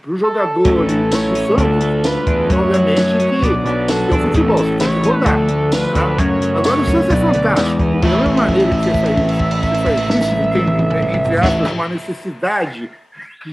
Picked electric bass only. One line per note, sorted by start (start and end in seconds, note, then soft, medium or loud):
0.65 1.42 A1 medium
1.58 2.16 D2 medium
2.27 2.50 E2 medium
2.50 3.27 F#2 medium
3.42 3.62 B1 medium
3.65 4.04 B1 medium
4.11 4.31 E2 medium
4.34 5.12 A1 medium
5.26 5.84 D2 medium
5.95 6.18 D2 medium
6.18 6.96 F#2 medium
7.10 7.30 B1 medium
7.35 7.54 D2 medium
7.57 7.77 E2 medium
7.79 7.99 E2 medium
8.03 11.33 A1 medium
11.44 11.63 A1 medium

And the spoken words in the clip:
para o jogador e, e para o Santos, obviamente que, que é o futebol, você tem que rodar, tá? Agora, o Santos é fantástico, porque da mesma maneira que você faz, você faz isso, você tem, entre aspas, uma necessidade de,